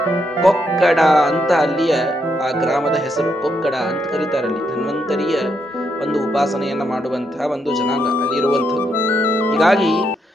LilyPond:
<<
  \new Staff \with { instrumentName = "Clarinet" } { \time 4/4 \key e \minor \tempo 4 = 95 d''8 f''16 a''16 g''16 f''16 e''4 d''16 e''16 fis''8 e''8 | fis''16 d''16 e''16 c''16 d''8 c''16 b'16 cis''8 dis''16 cis''16 b'16 g'16 a'16 b'16 | a'8. r16 g'2~ g'8 r8 | g'4 g'4 a'4 g'4 | }
  \new Staff \with { instrumentName = "Flute" } { \time 4/4 \key e \minor b'8 d''16 f''16 d''16 d''16 c''4 b'16 c''16 d''8 c''8 | c''16 b'16 c''16 a'16 b'8 a'16 g'16 ais'8 b'16 ais'16 fis'16 e'16 fis'16 g'16 | fis'8. r16 e'2~ e'8 r8 | b''8 d'''8 e'''16 d'''16 c'''16 d'''16 e'''16 fis'''16 e'''16 c'''16 d'''16 b''16 c'''16 a''16 | }
  \new Staff \with { instrumentName = "Oboe" } { \time 4/4 \key e \minor g'4 g'2~ g'8 r8 | a'4 fis'4 gis'4 fis'4 | e'2.~ e'8 r8 | r2 e''4 g''4 | }
  \new Staff \with { instrumentName = "French horn" } { \clef bass \time 4/4 \key e \minor f8 f8 f8 f8 e8 e8 e8 e8 | e8 e8 e8 e8 fis8 fis8 a8 a8 | g8 g8 b8 a8 g8 a8 b8 c'8 | b4 b4 a2 | }
  \new Staff \with { instrumentName = "Bassoon" } { \clef bass \time 4/4 \key e \minor b,4 b,4 c4 c4 | a,4 a,4 ais,4 dis,4 | e,4 e,4 e,4 e,4 | e,1 | }
>>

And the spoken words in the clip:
ಕೊಕ್ಕಡ ಅಂತ ಅಲ್ಲಿಯ ಆ ಗ್ರಾಮದ ಹೆಸರು. ಕೊಕ್ಕಡ ಅಂತ ಕರೀತಾರೆ ಅಲ್ಲಿ. ಧನ್ವಂತರಿಯ ಒಂದು ಉಪಾಸನೆಯನ್ನ ಮಾಡುವಂತಹ ಒಂದು ಜನಾಂಗ ಅಲ್ಲಿರುವಂಥದ್ದು. ಹೀಗಾಗಿ